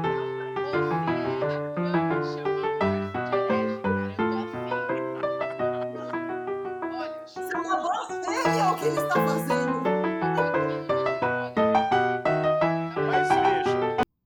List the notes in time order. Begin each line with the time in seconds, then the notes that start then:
0.04 C3 A4
0.56 G4
0.73 D3 F4
0.91 E3
1.07 B2 E4
1.25 C3
1.42 D3 D4
1.76 F3
1.94 E3 E4
2.10 D3 F4
2.45 G4
2.63 A4
2.81 G2 G4 E5
3.14 B2 F#4
3.32 G4 D5
3.50 A2 C5
3.84 G2 B4
4.19 A2 F4 A4
4.53 B2
4.71 B4
4.89 C3 E4 C5
5.23 D5
5.41 E5
5.59 B2 F#4 D#5
5.95 D#4
6.13 E4
6.29 F#4
6.47 G4
6.65 F#4
6.82 E4
7.00 D#4
7.36 F#4
7.54 E4
7.73 D#4
8.09 F#4
8.28 E4
8.45 E3 E4 E5
8.81 D3
8.97 D5
9.15 E3 A3 C5
9.50 B3 B4
9.68 C4
9.85 F#3 D4 A4
10.04 E4
10.21 E3 F#4
10.37 D4 B4
10.54 D3 E4 C5
10.89 C3 D5
11.06 E5
11.22 B2 F#4 B4
11.57 A2 A4 D#5
11.75 G5
11.91 B2 G4 F#5
12.25 D#3 F#4 E5
12.44 D#5
12.61 E3 E4 E5
12.96 D3 G4
13.13 F#4 F#5
13.30 C3 E4 G5
13.37 F#5
13.45 F#4 G5
13.65 B2 G4
13.82 A4
13.98 D3 B3 F#5